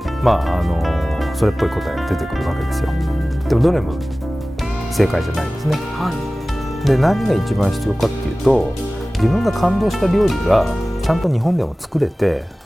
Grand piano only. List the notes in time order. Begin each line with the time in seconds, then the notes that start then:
0.05 C4 D4 E4
0.42 C4 D4 E4
0.80 C4 D4 E4
1.18 C4 D4 E4
1.56 C4 D4 E4
1.94 C4 D4 E4
2.31 C4 D4 E4
2.69 C4 D4 E4
3.07 C4 D4 E4
3.45 C4 D4 E4
3.83 C4 D4 E4
4.21 C4 D4 E4
4.58 A#3 D4 G4
4.96 A#3 D4 G4
5.34 A#3 D4 G4
5.72 A#3 D4 G4
6.11 A#3 D4 G4
6.49 A#3 D4 G4
6.87 A#3 D4 G4
7.25 A#3 D4 G4
7.62 A#3 D4 G4
8.00 A#3 D4 G4
8.39 A#3 D4 G4
8.77 A#3 D4 G4
9.15 A#3 F4 G4
9.52 A#3 F4 G4
9.90 A#3 F4 G4
10.27 A#3 F4 G4
10.66 A#3 F4 G4
11.03 A#3 F4 G4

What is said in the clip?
まああのそれっぽい答えが出てくるわけですよ。でもどれも正解じゃないんですね。はい、で何が一番必要かっていうと自分が感動した料理がちゃんと日本でも作れて